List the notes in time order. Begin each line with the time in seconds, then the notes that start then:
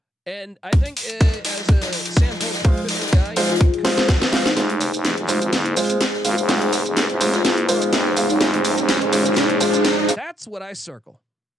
0.72 F3, kick, closed hi-hat
0.86 closed hi-hat
0.92 C5
0.96 closed hi-hat, open hi-hat
1.04 D#4
1.10 closed hi-hat
1.20 kick, snare, closed hi-hat
1.34 closed hi-hat
1.45 G#4, snare, closed hi-hat, open hi-hat
1.58 snare, closed hi-hat
1.69 kick, closed hi-hat
1.81 snare, closed hi-hat
1.93 snare, open hi-hat
2.05 snare, closed hi-hat
2.17 kick, snare, closed hi-hat
2.30 snare
2.40 snare, closed hi-hat, open hi-hat
2.53 snare, closed hi-hat
2.64 G#3 F4 C5, kick, closed hi-hat, open hi-hat
2.78 closed hi-hat
2.88 snare, closed hi-hat, open hi-hat
2.94 snare, closed hi-hat
3.02 snare, closed hi-hat
3.07 snare, closed hi-hat
3.13 kick, snare, closed hi-hat
3.26 closed hi-hat
3.36 G#3 F4 C5, snare, closed hi-hat, open hi-hat
3.43 snare, closed hi-hat
3.50 F4, snare, closed hi-hat
3.55 snare, closed hi-hat
3.61 F4, kick, closed hi-hat
3.74 closed hi-hat
3.85 G#3 F4 C5, snare, closed hi-hat, open hi-hat
3.98 snare, closed hi-hat
4.08 kick, snare, closed hi-hat
4.21 snare
4.33 G#3 F4 F5, snare, closed hi-hat, open hi-hat
4.45 D#4, snare, closed hi-hat
4.57 F1 G#3 D#4 F4 C5, snare, closed hi-hat, riser, shaker
4.70 closed hi-hat
4.81 closed hi-hat, open hi-hat, shaker
4.94 F1, closed hi-hat, shaker
5.04 snare, closed hi-hat, shaker
5.18 F1, closed hi-hat
5.28 G#3 F4 C5, closed hi-hat, open hi-hat, shaker
5.42 G#1, closed hi-hat, shaker
5.53 F#1, snare, closed hi-hat, shaker
5.66 closed hi-hat
5.77 G#3 F4 C5, closed hi-hat, open hi-hat, shaker
5.90 closed hi-hat, shaker
6.00 snare, closed hi-hat, shaker
6.13 snare
6.25 G#1 G#3 F4 F5, snare, closed hi-hat, open hi-hat, shaker
6.38 F1, closed hi-hat, shaker
6.49 G#3 F4 C5, snare, closed hi-hat, open hi-hat, shaker
6.62 closed hi-hat
6.72 snare, closed hi-hat, open hi-hat, shaker
6.86 F1, closed hi-hat, shaker
6.96 snare, closed hi-hat, shaker
7.10 F1, closed hi-hat
7.21 G#3 F4 C5, closed hi-hat, open hi-hat, shaker
7.34 F4, snare, closed hi-hat, shaker
7.45 F#1 F4, snare, closed hi-hat, shaker
7.58 closed hi-hat
7.68 G#3 F4 C5, closed hi-hat, open hi-hat, shaker
7.82 closed hi-hat, shaker
7.93 F1, snare, closed hi-hat, shaker
8.05 snare
8.16 G#3 F4 F5, closed hi-hat, open hi-hat, shaker
8.30 D#1 D#4, closed hi-hat, shaker
8.40 F1 G#3 D#4 F4 G#4 C5, snare, closed hi-hat, shaker
8.54 closed hi-hat
8.65 closed hi-hat, open hi-hat, shaker
8.78 F1, closed hi-hat, shaker
8.88 snare, closed hi-hat, shaker
9.02 F1, closed hi-hat
9.12 G#3 F4 C5, closed hi-hat, open hi-hat, shaker
9.25 G#1, closed hi-hat, shaker
9.36 F#1, snare, closed hi-hat, shaker
9.50 closed hi-hat
9.61 G#3 F4 C5, closed hi-hat, open hi-hat, shaker
9.74 closed hi-hat, shaker
9.84 snare, closed hi-hat, shaker
9.97 snare
10.08 G#1 G#3 F4 F5, snare, closed hi-hat, open hi-hat, shaker